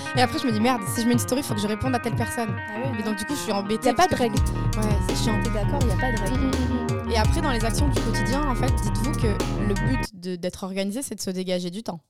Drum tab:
HH |----------------|----------------|----------------|x---x---x---x---|
SH |----------------|----------------|----------------|-x---x---x------|
SD |----------------|----------------|----------------|--------o-------|
T2 |-o---o---o--o---|o---o--o---o---o|----------------|---o--o---o---o-|
BD |----------------|----------------|----------------|o-----o---------|

HH |x---x---x---x---|x---x---x---x---|x---x---x---x---|
SH |-x---x----------|-x---x---x------|-x---x----------|
SD |--------o-------|--------o-------|--------o-------|
T2 |-o---o---o--o---|o---o--o---o---o|--o---o---o--o--|
BD |o-----o---------|o-----o---------|o-----o---------|